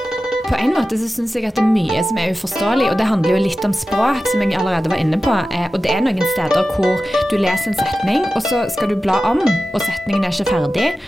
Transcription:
Already playing: G3
0.04 B4
0.11 B4
0.18 B4
0.24 B4
0.32 B4
0.44 G4
0.52 G4
0.59 G4
0.67 G4
0.75 G4
0.82 G4
1.57 G4
1.89 A4
2.29 G4
2.51 G3
2.56 E4
2.85 G4
3.24 B4
3.58 A4
3.87 G3
3.92 G4
4.16 D5
4.25 B4
4.59 A4
4.90 G4
5.23 E4
5.89 A4
6.21 B4
6.47 D3 D5
6.83 B4
7.14 D5
7.46 E5
7.78 G5
7.86 G5
7.93 G5
8.00 G5
8.07 G5
8.15 G5
8.24 G5
8.31 G5
8.45 E5
8.77 D5
9.09 B2
9.13 B4
9.40 G5
9.47 E5
9.80 E5
10.13 D5
10.46 B4
10.78 E5

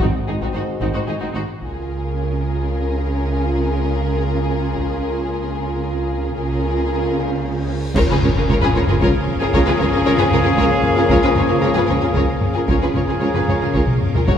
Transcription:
0.00 G#1 G#2 D#3 G#3 C4 D#4 F#4, taiko
0.28 G#1 G#2 D#4 G#4
0.41 G#2 C4 D#4 F#4, taiko
0.54 G#1 G#2 D#4 F#4 C5
0.80 G#1 G#2 C4 D#4 F#4, taiko
0.94 G#2 D#4 F#4 C5
1.07 G#1 G#2 D#4 G#4
1.21 G#2 C4 D#4 F#4
1.33 G#1 G#2 D#4 F#4 C5
1.58 C#2 C#3 A#3 F4 A#4, taiko
1.64 G#4
4.75 taiko
6.34 C#2 C#3 A#3 F4 G#4 A#4, reverse cymbal
7.94 C#2 C#3 F3 A#3 C#4 F4 G#4 A#4 C#5 F5, concert bass drum, taiko, crash, sub drop
8.09 C#3 F4 G#4 B4
8.22 C#2 C#3 F4 A#4 C#5, taiko low-mid
8.37 C#3 F4 G#4 A#4
8.49 C#2 C#3 F4 A#4 C#5
8.61 C#3 F4 G#4 B4, taiko low-mid
8.74 C#2 C#3 F4 A#4 C#5, taiko low-mid
8.88 C#3 F4 G#4 A#4, taiko low-mid
9.01 C#2 C#3 F4 A#4 C#5, taiko
9.27 taiko low-mid
9.41 C#3 F4 G#4 A#4
9.53 C#2 C#3 F4 A#4 C#5, taiko
9.66 C#3 F4 G#4 B4
9.79 C#2 C#3 F4 A#4 C#5, taiko low-mid
9.92 C#3 F4 G#4 A#4
10.05 C#2 C#3 F4 A#4 C#5
10.17 C#3 F4 G#4 B4, taiko low-mid
10.31 C#2 C#3 F4 A#4 C#5, taiko low-mid
10.43 C#3 F4 G#4 A#4, taiko low-mid
10.57 C#2 C#3 F4 A#4 C#5, taiko
10.83 taiko low-mid
10.96 C#3 F4 G#4 A#4
11.09 C#2 C#3 F4 A#4 C#5, taiko
11.24 C#3 F4 G#4 B4
11.36 C#2 C#3 F4 A#4 C#5, taiko low-mid
11.48 C#3 F4 G#4 A#4
11.61 C#2 C#3 F4 A#4 C#5
11.74 C#3 F4 G#4 B4, taiko low-mid
11.87 C#2 C#3 F4 A#4 C#5, taiko low-mid
12.01 C#3 F4 G#4 A#4, taiko low-mid
12.14 C#2 C#3 F4 A#4 C#5, taiko
12.41 taiko low-mid
12.54 C#3 F4 G#4 A#4
12.65 C#2 C#3 F3 A#3 C#4 F4 G#4 A#4 F5, taiko
12.70 C#5
12.81 C#3 F4 G#4 B4
12.94 C#2 C#3 F4 A#4 C#5, taiko low-mid
13.08 C#3 F4 G#4 A#4
13.20 C#2 C#3 F4 A#4 C#5
13.34 C#3 F4 G#4 B4, taiko low-mid
13.46 C#2 C#3 F4 A#4 C#5, taiko low-mid
13.61 C#3 F4 G#4 A#4, taiko low-mid
13.73 C#2 C#3 F4 A#4 C#5, taiko
13.88 taiko mid
14.01 taiko low-mid
14.13 C#3 F4 G#4 A#4, taiko low
14.26 F#1 F#2 F#4 A#4 C#5 F#5, taiko

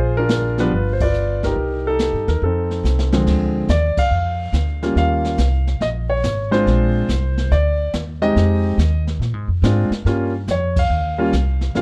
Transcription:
Already playing: A#1 F4 G#4 C5
0.17 D4 F4 A#4
0.29 snare, hi-hat pedal
0.58 F3 G3 B3 D4 F4 B4, snare
0.71 G1, brush sweep
0.93 C5
1.00 F4 B4 D5, kick, ride
1.14 hi-hat pedal
1.43 D#4 G4 A#4, kick, snare
1.56 C2, brush sweep
1.87 D#4 A4
1.99 snare, hi-hat pedal
2.13 G2
2.28 D#2 A#4, snare
2.42 F2 C4 D#4 A4, brush sweep
2.71 snare
2.84 C2, snare, hi-hat pedal
2.99 snare
3.13 D3 F3 G#3 C4, snare
3.27 D2, brush sweep, kick, snare, crash
3.68 D#2 D5, snare, hi-hat pedal
3.97 F5, muted upright bass stroke, kick, ride
4.11 F2, brush sweep
4.53 D2, snare, hi-hat pedal
4.82 G3 A#3 C#4 F4, snare
4.95 D#2 F5, brush sweep, snare
5.25 snare
5.38 C2, snare, hi-hat pedal
5.67 snare
5.80 A#1 D#5, brush sweep, snare
6.10 C#5
6.23 G#1, snare, hi-hat pedal
6.51 G#3 C4 D4 F4 C5, snare
6.66 A#1, brush sweep, snare
7.09 C2, snare, hi-hat pedal
7.37 snare
7.51 D2 D5, brush sweep, snare
7.93 D#2, snare, hi-hat pedal
8.22 G#3 C4 D#4 G4 D#5, snare
8.36 F2, brush sweep, snare
8.78 D#2, snare, hi-hat pedal
9.07 snare
9.19 A#2, brush sweep, snare
9.34 G#2
9.48 F2
9.62 G#2 G#3 C4 D4 F4, snare, hi-hat pedal
9.90 muted upright bass stroke, snare
10.05 G2 G3 A#3 C#4 F4, brush sweep, snare
10.48 F2 C#5, snare, hi-hat pedal
10.76 F5, kick, ride
10.90 D#2, brush sweep
11.18 G3 A#3 C#4 F4
11.33 C2, snare, hi-hat pedal
11.61 snare
11.75 A#1 G3 A#3 C#4 F4 F5, brush sweep, snare

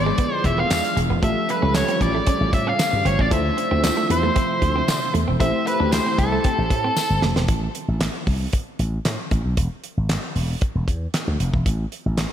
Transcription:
Already playing: G#1 D3 F3 G#3 B3 E4 F4 G#4 D5
0.06 G#3
0.18 B3, kick, closed hi-hat
0.35 C5
0.44 E1 E5, muted clean electric guitar stroke, kick, closed hi-hat
0.58 B3 F5
0.70 E2, muted clean electric guitar stroke, snare, clap, closed hi-hat, tambourine
0.85 closed hi-hat
0.96 E1 G#3, closed hi-hat
1.10 E1 B3
1.22 A1 C#3 G3 A3 F4 G4 A4 E5, kick, closed hi-hat
1.49 B4, muted clean electric guitar stroke, closed hi-hat
1.62 C#2 C#4
1.74 C#5, snare, clap, closed hi-hat, tambourine
1.88 C4, closed hi-hat
2.01 A1 D5, muted clean electric guitar stroke, kick, closed hi-hat
2.15 A3
2.27 C#4, kick, closed hi-hat
2.41 A1
2.53 A2 E5, muted clean electric guitar stroke, kick, closed hi-hat
2.67 C#4 F5
2.79 muted clean electric guitar stroke, snare, clap, closed hi-hat, tambourine
2.93 G2
3.05 G1 C4 C#5, closed hi-hat
3.19 A1 C#4 D5, kick
3.30 D2 C3 F3 A3 D4 E4 F4 C5 E5, kick, closed hi-hat
3.57 muted clean electric guitar stroke, closed hi-hat
3.71 D2 C4
3.84 snare, clap, closed hi-hat, tambourine
3.97 A3
4.10 E2 C5, muted clean electric guitar stroke, closed hi-hat
4.23 A3
4.36 C4, kick, closed hi-hat
4.62 D2, muted clean electric guitar stroke, kick, closed hi-hat
4.76 C4
4.88 D3, muted clean electric guitar stroke, snare, clap, closed hi-hat, tambourine
5.14 E2 A3, closed hi-hat
5.28 E1 C4
5.39 A1 A3 C4 E4 G4 C5 E5, kick, closed hi-hat
5.66 B4, muted clean electric guitar stroke, closed hi-hat
5.80 D2 D4
5.92 C5, snare, clap, closed hi-hat, tambourine
6.06 C4
6.18 C2 A4, muted clean electric guitar stroke, kick, closed hi-hat
6.32 A3
6.44 C4, kick, closed hi-hat
6.58 A1
6.70 A2, muted clean electric guitar stroke, kick, closed hi-hat
6.84 C4
6.96 muted clean electric guitar stroke, snare, tambourine
7.10 G1
7.22 F1 A3, snare
7.36 E1 C4, snare
7.48 A1, kick, closed hi-hat
7.75 closed hi-hat
7.88 A1
8.01 snare, clap, closed hi-hat
8.27 C2, kick, open hi-hat
8.53 kick, closed hi-hat
8.79 A1, closed hi-hat
9.05 A2, snare, clap, closed hi-hat
9.31 A1, kick, closed hi-hat
9.45 B1
9.57 E1, kick, closed hi-hat
9.84 closed hi-hat
9.97 G#1
10.09 snare, clap, closed hi-hat
10.35 E1, open hi-hat
10.61 kick, closed hi-hat
10.75 E1
10.88 E2, kick, closed hi-hat
11.14 snare, clap, closed hi-hat
11.28 D2
11.40 F1, closed hi-hat
11.54 E1, kick
11.66 A1, kick, closed hi-hat
11.92 closed hi-hat
12.06 A1
12.17 snare, clap, closed hi-hat

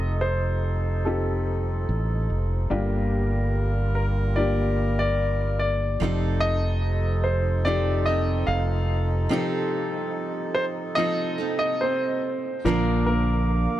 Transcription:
Already playing: F1 C3 F3 C4 D#4 F4 A4 D#5
0.21 C5
1.05 C4 D#4 F4 G4 A4
1.89 A1
2.30 F1
2.70 G1 G2 D3 G3 A#3 D4 F4 G4 A#4
3.95 A#4
4.36 A#3 D4 F4 G4 D5
4.99 D5
5.59 D5
6.00 F1 C3 F3 C4 D#4 F4 A4
6.40 D#5
7.24 C5
7.65 F3 C4 D#4 F4 G4 A4 D5
8.06 C4 D#4 A4 D#5
8.47 F1 F5
9.29 C3 F3 C4 D#4 F4 G4 A4
9.38 A4
10.54 C5
10.95 F3 C4 D#4 F4 A4 D#5
11.38 C4 D#4 A4
11.59 D#5
11.81 C4 C5
12.65 A#1 A#2 D3 F3 A#3 D4 F4 A#4 F5 D6
12.69 A#4
13.06 A#3 A#4

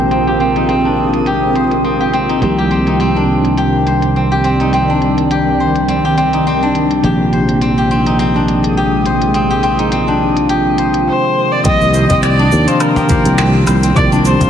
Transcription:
Already playing: A#1 C3 D#3 F3 G#3 A#3 C4 D4 F4 G4 A#4 C5 D#6
0.11 C4, closed hi-hat
0.27 G4
0.40 C4, closed hi-hat
0.56 D#4, closed hi-hat
0.69 C4, closed hi-hat
0.85 D4
1.14 closed hi-hat
1.26 G4, closed hi-hat
1.55 C5, closed hi-hat
1.71 closed hi-hat
1.84 C4
2.01 G4
2.13 C4, closed hi-hat
2.29 D#4, closed hi-hat
2.40 C2 C3 D#3 F3 G3 A#3 C4, closed hi-hat
2.44 G4
2.58 G4
2.71 C4, closed hi-hat
2.87 D#4, closed hi-hat
3.00 C4, closed hi-hat
3.13 D4 D5
3.21 D#3
3.45 closed hi-hat
3.58 G4, closed hi-hat
3.87 C5, closed hi-hat
4.02 closed hi-hat
4.16 C4
4.32 G4
4.44 C4, closed hi-hat
4.60 D#4, closed hi-hat
4.73 C4, closed hi-hat
4.90 D4
5.02 closed hi-hat
5.18 closed hi-hat
5.31 G4, closed hi-hat
5.60 C5
5.76 closed hi-hat
5.89 C4, closed hi-hat
6.05 G4
6.17 C4, closed hi-hat
6.33 D#4, closed hi-hat
6.47 C4
6.63 D4
6.75 closed hi-hat
6.91 closed hi-hat
7.02 A#1 C3 D#3 F3 G#3 A#3 G4, closed hi-hat
7.06 G4
7.27 D#6
7.33 C5, closed hi-hat
7.49 closed hi-hat
7.61 C4, closed hi-hat
7.69 F4
7.78 G4
7.91 C4
8.06 D#4, closed hi-hat
8.19 C4, closed hi-hat
8.36 D4
8.48 closed hi-hat
8.64 closed hi-hat
8.77 G4
9.06 C5, closed hi-hat
9.22 closed hi-hat
9.34 C4, closed hi-hat
9.50 G4
9.63 C4, closed hi-hat
9.79 D#4, closed hi-hat
9.92 C4, closed hi-hat
10.08 D4
10.37 closed hi-hat
10.49 G4, closed hi-hat
10.78 C5, closed hi-hat
10.94 closed hi-hat
11.08 C5
11.52 D5
11.64 C2 C3 D#3 F3 G3 A#3 C4 D#5, kick, closed hi-hat, shaker
11.68 G4
11.81 C2, shaker
11.94 D#3 A#4 C5, closed hi-hat, shaker
12.09 C2 C4 D#5, kick, cajon bass, closed hi-hat, shaker
12.22 D5, finger snap, closed hi-hat, shaker
12.39 D4
12.52 D#2, shaker
12.67 F4 C5, closed hi-hat, shaker
12.80 A#4, closed hi-hat, low woodblock, shaker
12.96 G4, cajon slap
13.08 C3 D#3 F3 A#3 G4 C5, kick, cajon bass, cajon slap, closed hi-hat, shaker
13.26 C2, closed hi-hat, shaker
13.38 C4, finger snap, cajon slap, shaker
13.66 C2 C5, cajon slap, closed hi-hat, low woodblock, shaker
13.83 C4, closed hi-hat, shaker
13.94 C2 C3 D#3 F3 A#3 D5, kick, closed hi-hat, shaker
13.98 G4
14.12 C2 D4, shaker
14.25 C5, closed hi-hat, shaker
14.41 C2 F4, cajon bass, closed hi-hat, shaker

